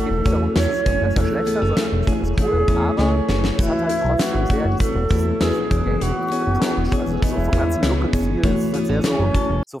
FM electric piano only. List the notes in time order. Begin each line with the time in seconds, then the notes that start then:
Already playing: E3 A3 E4 F#4 C#5
0.25 A3 E4 F#4 C#5
0.55 A3 E4 F#4 C#5
0.86 A3 E4 F#4 C#5
1.16 E3 A3 E4 G#4 C#5
1.46 A3 E4 G#4 C#5
1.77 A3 E4 G#4 E5
2.07 A3 E4 G#4 C#5
2.37 A3 E4 G#4 C#5
2.68 A3 E4 G#4 C#5
2.98 A3 E4 G#4 C#5
3.28 A3 E4 G#4 B4
3.59 E3 A3 E4 F#4 B4
3.89 A3 E4 F#4 C#5
4.19 A3 E4 F#4 B4
4.50 A3 E4 F#4 C#5
4.80 A3 E4 F#4 B4
5.10 A3 E4 F#4 B4
5.40 A3 E4 F#4 B4
5.70 E3 B3 E4 G#4 C#5
6.31 B3 E4 G#4 C#5
6.61 B3 E4 G#4 B4
6.91 B3 E4 G#4 C#5
7.22 B3 E4 G#4 D#5
7.52 B3 E4 G#4 C#5
7.82 B3 E4 G#4 C#5
8.13 B3 E4 G#4 C#5
8.43 E3 A3 E4 F#4 C#5
8.73 A3 E4 F#4 C#5
9.04 A3 E4 F#4 C#5
9.34 A3 E4 F#4 C#5